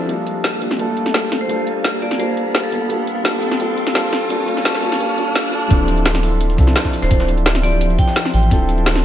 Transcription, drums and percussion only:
0.09 closed hi-hat
0.27 closed hi-hat, tambourine
0.44 snare, closed hi-hat
0.62 closed hi-hat, tambourine
0.71 snare, closed hi-hat
0.79 closed hi-hat
0.97 closed hi-hat, tambourine
1.06 snare
1.14 snare, closed hi-hat
1.32 snare, closed hi-hat, tambourine
1.49 closed hi-hat
1.67 closed hi-hat, tambourine
1.84 snare, closed hi-hat
2.02 closed hi-hat, tambourine
2.11 snare, closed hi-hat
2.19 closed hi-hat
2.37 closed hi-hat, tambourine
2.55 snare, closed hi-hat
2.72 closed hi-hat, tambourine
2.90 closed hi-hat
3.07 closed hi-hat, tambourine
3.25 snare, closed hi-hat
3.42 closed hi-hat, tambourine
3.51 snare, closed hi-hat
3.60 closed hi-hat
3.78 closed hi-hat, tambourine
3.87 snare
3.95 snare, closed hi-hat
4.13 snare, closed hi-hat, tambourine
4.30 closed hi-hat
4.39 tambourine
4.48 closed hi-hat, tambourine
4.57 snare
4.65 snare, closed hi-hat
4.74 snare, closed hi-hat, tambourine
4.83 closed hi-hat, tambourine
4.92 snare, closed hi-hat
5.00 closed hi-hat
5.10 closed hi-hat, tambourine
5.18 closed hi-hat, tambourine
5.35 snare, closed hi-hat
5.45 tambourine
5.53 closed hi-hat, tambourine
5.71 kick, closed hi-hat
5.88 closed hi-hat, tambourine
5.97 closed hi-hat
6.06 snare, closed hi-hat
6.15 snare
6.23 closed hi-hat, open hi-hat, tambourine
6.41 closed hi-hat
6.50 closed hi-hat
6.58 kick, closed hi-hat, tambourine
6.67 snare
6.76 snare, closed hi-hat, open hi-hat
6.85 kick, snare
6.93 closed hi-hat, open hi-hat, tambourine
7.02 snare, closed hi-hat
7.11 kick, closed hi-hat
7.20 snare
7.28 closed hi-hat, tambourine
7.37 closed hi-hat
7.46 snare, closed hi-hat
7.55 snare, closed hi-hat
7.63 closed hi-hat, open hi-hat, tambourine
7.81 closed hi-hat
7.90 closed hi-hat
7.99 kick, closed hi-hat, tambourine
8.08 snare
8.16 snare, closed hi-hat
8.25 snare
8.34 closed hi-hat, open hi-hat, tambourine
8.43 closed hi-hat
8.51 kick, closed hi-hat
8.69 closed hi-hat, tambourine
8.78 closed hi-hat
8.86 snare, closed hi-hat
8.95 snare

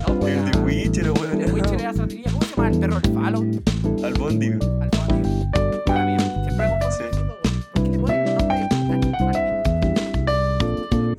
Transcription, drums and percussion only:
0.07 kick
0.21 open hi-hat
0.39 closed hi-hat
0.53 kick, closed hi-hat
0.70 closed hi-hat
0.85 closed hi-hat
1.02 snare, closed hi-hat
1.15 snare, closed hi-hat
1.47 closed hi-hat
1.64 kick
1.79 closed hi-hat
1.96 closed hi-hat
2.10 closed hi-hat
2.27 snare, closed hi-hat
2.41 snare, closed hi-hat
2.73 closed hi-hat
2.90 snare, closed hi-hat
3.04 kick, closed hi-hat
3.36 closed hi-hat
3.53 closed hi-hat
3.67 snare, closed hi-hat
3.84 closed hi-hat
3.98 open hi-hat
4.15 kick, closed hi-hat
4.30 closed hi-hat
4.61 closed hi-hat
4.92 snare, closed hi-hat
5.10 kick
5.24 open hi-hat
5.41 closed hi-hat
5.55 kick, closed hi-hat
5.73 closed hi-hat
5.87 kick, closed hi-hat
6.18 snare, closed hi-hat
6.50 open hi-hat
6.67 closed hi-hat
6.81 closed hi-hat
6.99 closed hi-hat
7.13 closed hi-hat
7.44 snare, closed hi-hat
7.61 closed hi-hat
7.76 kick, closed hi-hat
7.93 closed hi-hat
8.07 closed hi-hat
8.25 snare
8.39 kick, closed hi-hat
8.57 closed hi-hat
8.71 snare, closed hi-hat
9.02 kick, closed hi-hat
9.19 closed hi-hat
9.33 closed hi-hat
9.65 kick, closed hi-hat
9.82 kick, closed hi-hat
9.96 snare, closed hi-hat
10.14 kick, closed hi-hat
10.28 open hi-hat
10.60 kick, closed hi-hat
10.77 closed hi-hat
10.91 kick, closed hi-hat

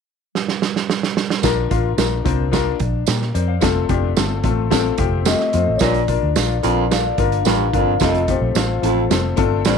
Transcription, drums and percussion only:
0.35 snare
0.48 snare
0.62 snare
0.76 snare
0.90 snare
1.03 snare
1.17 snare
1.30 snare
1.43 kick, snare, closed hi-hat, tambourine
1.71 kick, closed hi-hat
1.98 snare, closed hi-hat, tambourine
2.26 kick, closed hi-hat
2.53 kick, snare, closed hi-hat, tambourine
2.80 kick, closed hi-hat
3.07 snare, closed hi-hat, tambourine
3.22 snare
3.35 closed hi-hat
3.61 kick, snare, closed hi-hat, tambourine
3.89 kick, closed hi-hat
4.17 snare, closed hi-hat, tambourine
4.44 kick, closed hi-hat
4.71 kick, snare, closed hi-hat, tambourine
4.98 kick, closed hi-hat
5.25 snare, closed hi-hat, tambourine
5.40 snare
5.53 closed hi-hat
5.79 kick, snare, closed hi-hat, tambourine
5.94 closed hi-hat
6.08 kick, closed hi-hat
6.36 snare, closed hi-hat, tambourine
6.63 closed hi-hat
6.91 snare, closed hi-hat, tambourine
7.18 kick, closed hi-hat
7.32 closed hi-hat
7.45 snare, closed hi-hat, tambourine
7.73 kick, closed hi-hat
8.00 kick, snare, closed hi-hat, tambourine
8.14 closed hi-hat
8.28 kick, closed hi-hat
8.55 snare, closed hi-hat, tambourine
8.83 closed hi-hat
9.11 snare, closed hi-hat, tambourine
9.37 kick, closed hi-hat
9.65 snare, closed hi-hat, tambourine

